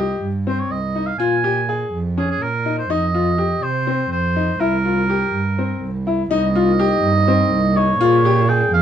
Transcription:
Already playing: C2 D#5
0.00 G4
0.23 G2
0.47 C4 C5
0.59 C#5
0.71 C2 D#5
0.95 D#4
1.06 F5
1.19 A#2 F4 G#5
1.44 G4
1.69 G#4
1.94 F2
2.18 C#4 G#4
2.30 G#4
2.42 A#2 A#4
2.66 D#4
2.78 C5
2.90 F2 D#4 D#5
3.14 F4
3.38 G4
3.63 C3 C5
3.87 C4
4.11 F2 C5
4.36 D#4
4.60 C2 E4 A#4
4.85 F4
5.10 G4
5.33 G2
5.58 C4
5.82 C2
6.07 E4
6.30 C2 C3 A#3 D#4 D#5
6.55 F4
6.79 G4
7.02 G2
7.28 C4
7.51 C2
7.76 D#4 C#5
8.00 A#2 C#3 F4 G#4
8.25 G4
8.49 G#4 G5
8.73 F2 F5

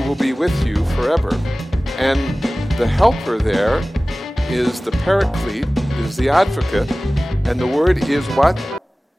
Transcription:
Already playing: B1
0.05 muted overdriven electric guitar stroke, high conga
0.18 muted overdriven electric guitar stroke, snare, closed hi-hat
0.35 snare
0.47 C#2 G4 B4 C#5, kick, closed hi-hat, high conga
0.62 F#1, muted overdriven electric guitar stroke, kick
0.75 E1, muted overdriven electric guitar stroke, kick, closed hi-hat
0.89 D4 G#4 C#5, high conga
1.02 muted overdriven electric guitar stroke, closed hi-hat
1.17 G#1, muted overdriven electric guitar stroke, kick
1.31 G#1, muted overdriven electric guitar stroke, snare, closed hi-hat, high conga
1.45 D4 G#4 C#5, muted conga, low conga
1.59 muted overdriven electric guitar stroke, closed hi-hat, high conga
1.73 E1, muted overdriven electric guitar stroke, kick, low conga
1.86 D4 G#4 C#5, muted upright bass stroke, snare, closed hi-hat, muted conga
2.01 E2, muted overdriven electric guitar stroke, muted conga
2.14 D4 G#4 C#5, kick, open hi-hat
2.28 E1, muted overdriven electric guitar stroke, high conga
2.42 D4 G#4 C#5, muted upright bass stroke, snare, closed hi-hat
2.56 G#1, muted overdriven electric guitar stroke, snare, muted conga
2.70 D4 G#4 D5, kick, closed hi-hat, high conga
2.84 F#1, muted overdriven electric guitar stroke
2.97 E1, muted overdriven electric guitar stroke, kick, closed hi-hat, muted conga
3.11 D4 G#4 C#5, high conga
3.26 muted overdriven electric guitar stroke, closed hi-hat
3.40 G#1, muted overdriven electric guitar stroke, kick
3.53 muted overdriven electric guitar stroke, muted upright bass stroke, snare, closed hi-hat, muted conga, high conga
3.67 E1 D4 G#4 C#5, low conga
3.80 muted overdriven electric guitar stroke, closed hi-hat, high conga
3.95 E1, muted overdriven electric guitar stroke, kick, low conga
4.08 D4 G#4 C#5, snare, closed hi-hat, muted conga
4.23 muted overdriven electric guitar stroke
4.37 G1 D4 G#4 D5, kick, open hi-hat
4.50 muted overdriven electric guitar stroke, high conga
4.65 muted overdriven electric guitar stroke, snare, closed hi-hat
4.79 snare, muted conga
4.92 G#1 D4 G#4 C#5, kick, closed hi-hat, high conga
5.06 G#1, muted overdriven electric guitar stroke
5.20 A1, muted overdriven electric guitar stroke, kick, closed hi-hat, muted conga
5.34 G4 B4 C#5, muted conga, high conga
5.49 muted overdriven electric guitar stroke, closed hi-hat
5.63 C#2, muted overdriven electric guitar stroke, kick
5.76 C#2, muted overdriven electric guitar stroke, snare, closed hi-hat, muted conga, high conga
5.91 G4 B4 C#5, low conga
6.04 muted overdriven electric guitar stroke, closed hi-hat, high conga
6.19 A1, muted overdriven electric guitar stroke, kick, low conga
6.32 G4 B4 C#5, muted upright bass stroke, snare, closed hi-hat
6.47 A2, muted overdriven electric guitar stroke
6.61 G4 B4 C#5, kick, open hi-hat
6.74 A1, muted overdriven electric guitar stroke, high conga
6.88 G4 B4 C#5, muted upright bass stroke, snare, closed hi-hat, muted conga
7.03 C#2, muted overdriven electric guitar stroke, snare, muted conga
7.16 G4 B4 E5, kick, closed hi-hat, high conga
7.31 G1, muted overdriven electric guitar stroke
7.45 A1, muted overdriven electric guitar stroke, kick, closed hi-hat
7.59 G4 B4 C#5, high conga
7.73 muted overdriven electric guitar stroke, closed hi-hat
7.87 C#2, muted overdriven electric guitar stroke, kick
8.01 muted overdriven electric guitar stroke, snare, closed hi-hat, high conga
8.14 A1 G4 B4 C#5, muted conga, low conga
8.28 G3 E4 B4, muted overdriven electric guitar stroke, closed hi-hat, high conga
8.43 A1, muted overdriven electric guitar stroke, kick, low conga
8.56 G4 B4 C#5, snare, closed hi-hat
8.71 G3 E4 B4, muted overdriven electric guitar stroke

